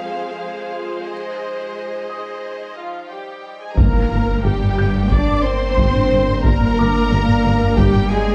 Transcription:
Already playing: cello section F2, synth drone F3 F4 C5, viola section G#3 G#4, violin section C5 F5, grand piano G5 G6
1.10 cello section G#2, synth drone D#4, violin section D#5
2.09 grand piano D#6
2.77 cello section F3, french horn section F3, viola section F4, violin section F4 F5
3.10 cello section G3, french horn section G3, viola section G4, violin section G4 G5
3.61 cello section G#3, french horn section G#3, viola section G#4, violin section G#4 G#5
3.77 detuned saw bass G1, tuba G1, double bass section G2, cello section A#3, synth drone A#3 D4 A#4, french horn section A#3, viola section A#4, violin section A#4 A#5, taiko, impact
3.95 double bass section G2
4.11 tuba G1, double bass section G2
4.43 tuba G1, double bass section G2, cello section G3, french horn section G3, viola section G4, violin section G4 G5
4.62 double bass section G2
4.78 tuba G1, double bass section G2, grand piano G6
4.95 double bass section G2
5.10 tuba G1, double bass section G2, cello section D4, french horn section D4, violin section D5 D6, viola section D5, taiko
5.28 double bass section G2
5.44 cello section C4, french horn section C4, violin section C5 C6, viola section C5
5.78 tuba G1, double bass section G2, taiko
5.96 double bass section G2
6.11 tuba G1, double bass section G2
6.28 double bass section G2
6.43 tuba G1, double bass section G2, cello section A#3, french horn section A#3, violin section A#4 A#5, viola section A#4, taiko
6.61 double bass section G2
6.78 tuba G1, double bass section G2, grand piano D6
7.10 tuba G1, double bass section G2
7.27 double bass section G2
7.44 tuba G1, double bass section G2
7.61 double bass section G2
7.77 tuba G1, double bass section G2, cello section G3, french horn section G3, violin section G4 G5, viola section G4, taiko
7.94 double bass section G2
8.10 french horn section G#3, cello section G#3, violin section G#4 G#5, viola section G#4

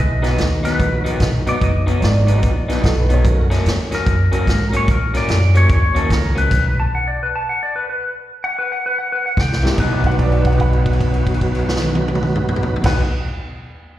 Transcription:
Already playing: upright bass B1
0.00 electric slide guitar D#5
0.22 clean electric guitar B2 F#3 B3 D#4, tonewheel organ F#3 B3 D#4 F#4 B4, snare, closed hi-hat
0.38 upright bass D#2, snare, closed hi-hat
0.63 clean electric guitar B2 F#3 B3 D#4, electric slide guitar B4, snare, closed hi-hat
0.79 upright bass A#1, tonewheel organ F#3 B3 D#4 F#4 B4, kick, closed hi-hat
1.02 clean electric guitar B2 F#3 B3 D#4, electric slide guitar A#4, closed hi-hat
1.20 upright bass B1, kick, snare, closed hi-hat
1.45 clean electric guitar B2 F#3 B3 D#4, tonewheel organ F#3 B3 D#4 F#4 B4, electric slide guitar D5, muted upright bass stroke, closed hi-hat
1.61 upright bass F#1, electric slide guitar D#5, kick, closed hi-hat
1.86 clean electric guitar B2 F#3 B3 D#4, closed hi-hat
2.00 upright bass G#1, upright piano C#5, snare, closed hi-hat
2.05 upright piano D5
2.27 clean electric guitar B2 F#3 B3 D#4, tonewheel organ F#3 B3 D#4 F#4 B4, closed hi-hat
2.43 upright bass A#1, kick, closed hi-hat
2.68 clean electric guitar B2 F#3 B3 D#4, tonewheel organ F#3 B3 D#4 F#4 B4, snare, closed hi-hat
2.84 upright bass B1, upright piano A4, kick, snare, closed hi-hat
3.00 upright piano B4
3.09 clean electric guitar B2 F#3 B3 D#4, upright piano A4, closed hi-hat
3.14 upright piano C#5
3.24 upright bass F#2, tonewheel organ F#3 A#3 C#4 F#4 A#4, kick, closed hi-hat
3.50 clean electric guitar F#2 F#3 A#3 C#4, snare, closed hi-hat
3.65 upright bass E2, snare, closed hi-hat
3.91 clean electric guitar F#2 F#3 A#3 C#4, electric slide guitar A#4, snare, closed hi-hat
4.06 upright bass F#2, kick, closed hi-hat
4.31 clean electric guitar F#2 F#3 A#3 C#4, tonewheel organ F#3 A#3 C#4 F#4 A#4, electric slide guitar A#4, muted upright bass stroke, closed hi-hat
4.47 upright bass G#2, kick, snare, closed hi-hat
4.73 clean electric guitar F#2 F#3 A#3 C#4, closed hi-hat
4.77 electric slide guitar C#5
4.88 upright bass A#2, electric slide guitar A#4, kick, closed hi-hat
5.14 clean electric guitar F#2 F#3 A#3 C#4, electric slide guitar D5, snare, closed hi-hat
5.28 upright bass F#2, snare, closed hi-hat
5.54 clean electric guitar F#2 F#3 A#3 C#4, electric slide guitar C#5, closed hi-hat
5.69 upright bass D#2, electric slide guitar C#5, kick, closed hi-hat
5.94 clean electric guitar F#2 F#3 A#3 C#4, electric slide guitar A4, closed hi-hat
6.10 upright bass C#2, electric slide guitar A#4, kick, snare, closed hi-hat
6.35 clean electric guitar F#2 F#3 A#3 C#4, electric slide guitar B4, closed hi-hat
6.51 upright bass B1, kick, closed hi-hat, crash
6.80 electric slide guitar A5
6.95 electric slide guitar F#5
7.08 electric slide guitar D5
7.23 electric slide guitar B4
7.36 electric slide guitar A5
7.49 electric slide guitar F#5
7.63 electric slide guitar D5
7.76 electric slide guitar B4
7.90 electric slide guitar B4
8.44 electric slide guitar F#5
8.59 electric slide guitar B4
8.72 electric slide guitar F#5
8.86 electric slide guitar B4
8.98 electric slide guitar F#5
9.12 electric slide guitar B4
9.26 electric slide guitar F#5
9.37 upright bass C2, electric slide guitar G5, kick, snare
9.53 snare
9.63 clean electric guitar C3 G3 A#3 E4, snare
9.71 tonewheel organ F#3 B3
9.77 upright bass B1, clean electric guitar B2 F#3 B3, tonewheel organ D#4 F#4, electric slide guitar B4, kick, crash
9.81 clean electric guitar D#4, tonewheel organ B4
10.04 upright piano F#5, kick, crash
10.11 crash
10.16 upright piano C#5, kick, crash
10.20 upright piano D5
10.32 crash
10.45 upright piano F#5, kick, crash
10.52 crash
10.60 upright piano F#5 B5, kick, crash
10.73 crash
10.86 kick, crash
10.93 crash
11.00 kick, crash
11.14 crash
11.27 kick, crash
11.34 crash
11.41 kick, crash
11.55 crash
11.69 snare
11.76 snare
11.82 high tom
11.95 high tom
12.08 high tom
12.15 mid tom
12.22 mid tom
12.35 mid tom
12.49 mid tom
12.56 mid tom
12.63 floor tom
12.76 tonewheel organ F#3, floor tom
12.81 upright bass B1, clean electric guitar B2 F#3, tonewheel organ B3 D#4, kick, crash
12.85 clean electric guitar B3 D#4, tonewheel organ F#4, electric slide guitar B4, upright piano F#5 B5, snare
12.90 tonewheel organ B4

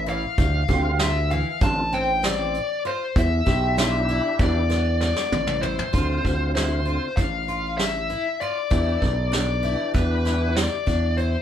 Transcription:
Already playing: fingered electric bass A1
0.06 twelve-string acoustic guitar E3, lead electric guitar F5, closed hi-hat
0.38 fingered electric bass D2, kick, closed hi-hat
0.68 fingered electric bass D2, tonewheel organ D3 C4 F4, twelve-string acoustic guitar G4, kick, closed hi-hat
0.99 twelve-string acoustic guitar F4, lead electric guitar E5, snare, closed hi-hat
1.30 twelve-string acoustic guitar E3, lead electric guitar F5, closed hi-hat
1.61 fingered electric bass A1, tonewheel organ D3 C4 F4, twelve-string acoustic guitar D4, lead electric guitar A5, kick, closed hi-hat
1.92 twelve-string acoustic guitar C4, lead electric guitar G5, closed hi-hat
2.23 twelve-string acoustic guitar C4, lead electric guitar D5, snare, closed hi-hat
2.54 closed hi-hat
2.85 twelve-string acoustic guitar F4, lead electric guitar C5, closed hi-hat
3.16 fingered electric bass E2, lead electric guitar E5, kick, closed hi-hat
3.46 fingered electric bass B1, twelve-string acoustic guitar G4, kick, snare, closed hi-hat
3.77 tonewheel organ D4 E4 G4, twelve-string acoustic guitar F4, lead electric guitar E5, snare, closed hi-hat
4.09 twelve-string acoustic guitar E4, closed hi-hat
4.39 fingered electric bass E2, tonewheel organ E3 D4 G4, twelve-string acoustic guitar D4, lead electric guitar D5, kick, closed hi-hat
4.70 twelve-string acoustic guitar B3, snare, closed hi-hat
5.01 twelve-string acoustic guitar B3, lead electric guitar D5, snare
5.16 snare
5.32 fingered electric bass A1, high tom
5.47 mid tom
5.62 twelve-string acoustic guitar E4, lead electric guitar C5, mid tom
5.79 floor tom
5.93 fingered electric bass D2, tonewheel organ D3 C4 F4, twelve-string acoustic guitar F4, kick, closed hi-hat
6.24 fingered electric bass D2, kick, closed hi-hat
6.55 twelve-string acoustic guitar E4, lead electric guitar C5, snare, closed hi-hat
6.85 tonewheel organ D3 C4 F4, twelve-string acoustic guitar F4, closed hi-hat
7.16 fingered electric bass A1, twelve-string acoustic guitar D4, lead electric guitar F5, kick, closed hi-hat
7.48 twelve-string acoustic guitar F4, closed hi-hat
7.78 lead electric guitar E5, snare, closed hi-hat
8.10 twelve-string acoustic guitar E4, closed hi-hat
8.40 twelve-string acoustic guitar F4, lead electric guitar D5, closed hi-hat
8.71 fingered electric bass E2, tonewheel organ E3 D4 G4, twelve-string acoustic guitar E4, kick, closed hi-hat
9.02 fingered electric bass B1, kick, closed hi-hat
9.32 twelve-string acoustic guitar D4, lead electric guitar D5, snare, closed hi-hat
9.63 tonewheel organ E3 D4 G4, twelve-string acoustic guitar E4, closed hi-hat
9.94 fingered electric bass E2, twelve-string acoustic guitar D4, lead electric guitar B4, kick, closed hi-hat
10.25 twelve-string acoustic guitar E4, snare, closed hi-hat
10.56 lead electric guitar D5, snare, closed hi-hat
10.86 fingered electric bass E2, twelve-string acoustic guitar D4, kick, closed hi-hat
11.18 twelve-string acoustic guitar E4, lead electric guitar C5, closed hi-hat

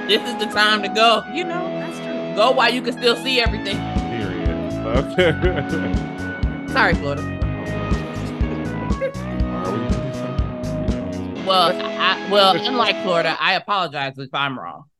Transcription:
Already playing: overdriven electric guitar G#2 D#3 G#3 B3 D#4 G#4, analog synth lead G#5
0.52 analog synth lead D#5
0.79 analog synth lead F#5
1.23 overdriven electric guitar E3 G#3 B3 E4 G#4
1.51 analog synth lead E5
1.75 analog synth lead E5
2.97 analog synth lead G#5
3.23 analog synth lead A5
3.46 picked electric bass A1, overdriven electric guitar A2 E3 A3 C#4, kick
3.50 overdriven electric guitar E4 A4
3.70 picked electric bass A1, analog synth lead F#5, closed hi-hat
3.96 picked electric bass E2, kick, snare
4.21 picked electric bass A1, closed hi-hat
4.41 analog synth lead E5
4.46 picked electric bass E2, kick
4.62 analog synth lead D#5
4.67 analog synth lead E5, closed hi-hat
4.71 picked electric bass A1
4.95 kick, snare
5.08 snare
5.14 analog synth lead F#5
5.19 picked electric bass F#1, overdriven electric guitar F#3 A3 C#4 A4, closed hi-hat
5.24 overdriven electric guitar F#4
5.44 kick
5.69 picked electric bass F#2, closed hi-hat
5.94 picked electric bass D#2, kick, snare
6.18 picked electric bass F#2, closed hi-hat
6.43 picked electric bass D#2, kick
6.68 picked electric bass D#2, closed hi-hat
6.91 picked electric bass F#2, analog synth lead E5, kick, snare
7.05 picked electric bass F#1, snare
7.17 analog synth lead D#5, closed hi-hat
7.41 picked electric bass G#1, overdriven electric guitar G#2 D#3 G#3 B3 D#4 G#4, kick
7.66 picked electric bass G#1, analog synth lead D#5, closed hi-hat
7.91 picked electric bass D#2, kick, snare
8.15 picked electric bass G#1, closed hi-hat
8.41 picked electric bass D#2, analog synth lead C#5, kick
8.65 picked electric bass A1, analog synth lead B4, closed hi-hat
8.90 analog synth lead C#5, kick, snare
9.14 picked electric bass B1, overdriven electric guitar B2 D#3 F#3 B3 D#4 F#4, analog synth lead D#5, closed hi-hat
9.18 overdriven electric guitar F#3
9.40 kick
9.65 picked electric bass B2, closed hi-hat
9.89 picked electric bass G#1, kick, snare
10.14 picked electric bass B2, closed hi-hat
10.39 picked electric bass G#1, kick
10.63 picked electric bass G#1, closed hi-hat
10.88 picked electric bass B2, kick, snare
11.00 picked electric bass F#2
11.13 closed hi-hat
11.35 overdriven electric guitar G#3 B3 E4 G#4, tonewheel organ G#4 E5 C#6
11.62 overdriven electric guitar B3 E4 G#4, analog synth lead E5
11.87 overdriven electric guitar G#3 B3 E4 G#4
12.12 overdriven electric guitar G#3 B3 E4 G#4, analog synth lead G#5
12.35 overdriven electric guitar G#3 B3 E4 G#4, analog synth lead G#5
12.60 overdriven electric guitar B3 E4 G#4
12.79 analog synth lead D#5
12.84 overdriven electric guitar G#3 B3 E4 G#4, analog synth lead E5
13.08 overdriven electric guitar C#4 E4 A4, tonewheel organ A4 G#5, analog synth lead D#5
13.33 analog synth lead C#5

